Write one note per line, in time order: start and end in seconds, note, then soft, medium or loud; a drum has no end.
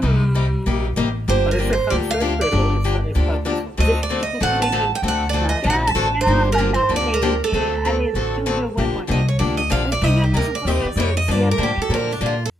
0.02 0.53 C2 medium
0.02 0.23 C3 medium
0.02 0.23 G3 medium
0.02 0.23 A#3 medium
0.02 0.23 D#4 medium
0.02 0.23 G4 medium
0.35 0.45 C3 medium
0.35 0.46 G3 medium
0.35 0.46 A#3 medium
0.35 0.46 D#4 medium
0.35 0.46 G4 medium
0.66 0.93 A#1 medium
0.66 0.86 C3 medium
0.66 0.86 G3 medium
0.66 0.86 A#3 medium
0.66 0.86 D#4 medium
0.66 0.87 G4 medium
0.96 1.24 A1 medium
0.96 1.08 C3 medium
0.96 1.07 G3 medium
0.96 1.08 A#3 loud
0.96 1.08 D#4 medium
0.96 1.08 G4 medium
1.28 1.78 G1 medium
1.28 1.48 D3 medium
1.28 1.48 F3 medium
1.28 1.48 A#3 medium
1.28 1.48 D4 medium
1.28 1.48 G4 medium
1.28 1.50 C5 medium
1.51 1.70 A#4 medium
1.58 1.70 D3 medium
1.58 1.70 F3 medium
1.58 1.70 A#3 medium
1.58 1.70 D4 medium
1.58 1.70 G4 medium
1.73 1.93 C5 medium
1.90 2.41 D2 medium
1.90 2.11 D3 medium
1.90 2.11 F3 medium
1.90 2.11 A#3 medium
1.90 2.11 D4 medium
1.90 2.11 G4 medium
1.90 1.95 D5 medium
2.11 2.41 F5 loud
2.20 2.32 D3 medium
2.20 2.33 F3 medium
2.20 2.32 A#3 medium
2.20 2.32 D4 medium
2.20 2.33 G4 medium
2.41 3.43 D5 medium
2.51 3.03 G1 medium
2.51 2.72 D3 medium
2.51 2.72 F3 medium
2.51 2.73 A#3 medium
2.51 2.73 D4 medium
2.51 2.73 G4 medium
2.84 2.95 D3 medium
2.84 2.95 F3 medium
2.84 2.95 A#3 medium
2.84 2.95 D4 medium
2.84 2.96 G4 medium
3.15 3.65 D2 medium
3.15 3.35 D3 medium
3.15 3.35 F3 medium
3.15 3.35 A#3 medium
3.15 3.36 D4 medium
3.15 3.36 G4 medium
3.45 3.57 D3 medium
3.45 3.57 F3 medium
3.45 3.57 A#3 medium
3.45 3.57 D4 medium
3.45 3.57 G4 medium
3.77 4.28 D2 medium
3.77 3.98 D3 medium
3.77 3.98 A3 medium
3.77 3.98 C4 medium
3.77 3.98 F#4 medium
3.77 3.98 A4 medium
3.77 4.01 D#5 medium
4.03 4.21 D5 medium
4.09 4.20 D3 medium
4.09 4.21 A3 medium
4.09 4.21 C4 medium
4.09 4.21 F#4 medium
4.09 4.21 A4 medium
4.23 4.41 D#5 medium
4.40 4.91 A1 medium
4.40 4.60 D3 medium
4.40 4.61 A3 medium
4.40 4.61 C4 medium
4.40 4.61 F#4 medium
4.40 4.61 A4 medium
4.40 4.61 F#5 medium
4.62 4.90 A5 medium
4.72 4.83 D3 medium
4.72 4.83 A3 medium
4.72 4.83 C4 medium
4.72 4.83 F#4 medium
4.72 4.83 A4 medium
4.95 5.00 G5 medium
5.02 5.53 D2 medium
5.02 5.23 D3 medium
5.02 5.23 A3 medium
5.02 5.23 C4 medium
5.02 5.23 F#4 medium
5.02 5.23 A4 medium
5.08 5.27 F#5 medium
5.29 5.45 D3 medium
5.29 5.45 A3 medium
5.29 5.48 D5 medium
5.34 5.45 C4 medium
5.34 5.45 F#4 medium
5.34 5.45 A4 medium
5.49 5.66 D#5 medium
5.64 5.92 A#1 medium
5.64 5.85 D3 medium
5.64 5.85 A3 medium
5.64 5.85 C4 medium
5.64 5.85 F#4 medium
5.64 5.85 A4 medium
5.70 5.75 F#5 medium
5.87 6.15 A5 medium
5.95 6.22 A1 medium
5.95 6.07 D3 medium
5.95 6.07 A3 medium
5.95 6.07 C4 medium
5.95 6.07 F#4 medium
5.95 6.07 A4 loud
6.21 6.52 C5 medium
6.27 6.77 G1 medium
6.27 6.48 D3 medium
6.27 6.48 F3 medium
6.27 6.48 A#3 medium
6.27 6.48 D4 medium
6.27 6.48 G4 medium
6.52 6.70 A#4 medium
6.58 6.70 D3 medium
6.58 6.70 F3 medium
6.58 6.70 A#3 medium
6.58 6.70 D4 medium
6.58 6.70 G4 medium
6.74 6.92 C5 medium
6.89 7.40 D2 medium
6.89 7.10 D3 medium
6.89 7.10 F3 medium
6.89 7.10 A#3 medium
6.89 7.10 D4 medium
6.89 7.10 G4 medium
6.96 7.13 D5 medium
7.14 7.44 A#4 medium
7.22 7.33 D3 medium
7.22 7.33 F3 medium
7.22 7.33 A#3 medium
7.22 7.33 D4 medium
7.22 7.33 G4 medium
7.44 8.45 A4 medium
7.52 8.03 D2 medium
7.52 7.73 D3 medium
7.52 7.73 A3 medium
7.52 7.73 C4 medium
7.52 7.73 F#4 medium
7.52 7.74 A4 medium
7.85 7.96 D3 medium
7.85 7.96 A3 medium
7.85 7.96 C4 medium
7.85 7.96 F#4 medium
7.85 7.96 A4 medium
8.14 8.65 A1 medium
8.14 8.35 D3 medium
8.14 8.35 A3 medium
8.14 8.35 C4 medium
8.14 8.35 F#4 medium
8.14 8.36 A4 medium
8.46 8.57 D3 medium
8.46 8.57 A3 medium
8.46 8.57 C4 medium
8.46 8.58 F#4 medium
8.46 8.58 A4 medium
8.77 8.95 A#1 medium
8.77 8.98 D3 medium
8.77 8.98 F3 medium
8.77 8.98 A#3 medium
8.77 8.98 D4 medium
8.77 8.98 G4 medium
8.96 muted upright bass stroke soft
9.07 9.40 C2 medium
9.07 9.19 D3 medium
9.07 9.20 F3 medium
9.07 9.20 A#3 medium
9.07 9.20 D4 medium
9.07 9.20 G4 medium
9.11 9.28 D#5 medium
9.28 9.39 C#5 medium
9.39 9.70 D2 medium
9.39 9.60 D3 medium
9.39 9.60 F3 medium
9.39 9.60 A#3 medium
9.39 9.60 D4 medium
9.39 9.60 G4 medium
9.39 9.57 D5 medium
9.57 9.71 D#5 medium
9.70 10.01 A#1 medium
9.70 9.82 D3 medium
9.70 9.82 F3 medium
9.70 9.82 A#3 medium
9.70 9.82 D4 medium
9.70 9.82 G4 loud
9.70 9.90 F5 medium
9.92 10.04 D5 medium
10.02 10.32 C2 medium
10.02 10.23 C3 medium
10.02 10.23 G3 medium
10.02 10.23 A#3 medium
10.02 10.23 D#4 medium
10.02 10.23 G4 medium
10.02 10.22 D#5 medium
10.24 10.35 G4 soft
10.33 10.64 D2 medium
10.33 10.45 C3 medium
10.33 10.45 G3 medium
10.33 10.45 A#3 medium
10.33 10.46 D#4 medium
10.33 10.45 G4 medium
10.33 10.54 A#4 medium
10.55 10.68 D5 medium
10.65 10.83 D#2 medium
10.65 10.86 C3 medium
10.65 10.86 G3 medium
10.65 10.87 A#3 medium
10.65 10.87 D#4 medium
10.65 10.87 G4 medium
10.65 10.87 D#5 medium
10.84 10.98 D5 medium
10.84 muted upright bass stroke soft
10.96 11.27 F2 medium
10.96 11.08 C3 medium
10.96 11.08 G3 medium
10.96 11.08 A#3 medium
10.96 11.08 D#4 medium
10.96 11.09 G4 medium
11.00 11.17 C#5 medium
11.17 11.31 D#5 medium
11.28 11.57 G2 medium
11.28 11.48 D3 medium
11.28 11.48 F3 medium
11.28 11.49 A#3 medium
11.28 11.48 D4 medium
11.28 11.49 G4 medium
11.28 11.48 D5 medium
11.51 11.62 A#4 medium
11.58 11.76 A2 medium
11.58 11.70 D3 medium
11.58 11.70 F3 medium
11.58 11.70 A#3 medium
11.58 11.70 D4 medium
11.58 11.70 G4 medium
11.63 11.80 G4 medium
11.77 muted upright bass stroke soft
11.82 11.93 A4 medium
11.89 12.20 A#2 medium
11.89 12.11 D3 medium
11.89 12.11 F3 medium
11.89 12.11 A#3 medium
11.89 12.11 D4 medium
11.89 12.11 G4 medium
11.94 12.11 A#4 medium
12.13 12.24 D4 medium
12.21 12.50 A#2 medium
12.21 12.33 D3 medium
12.21 12.33 F3 medium
12.21 12.33 A#3 medium
12.21 12.33 D4 medium
12.21 12.33 G4 medium
12.26 12.43 F4 medium
12.46 12.50 A4 medium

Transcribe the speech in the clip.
Mm, Parece hamster, pero está, es Patterson. sí. Sí. Ya, sí, ya nada más está muy falta bien. Ale y que Ale choose your weapon. Es que yo no sufro de eso del cierre, amigos.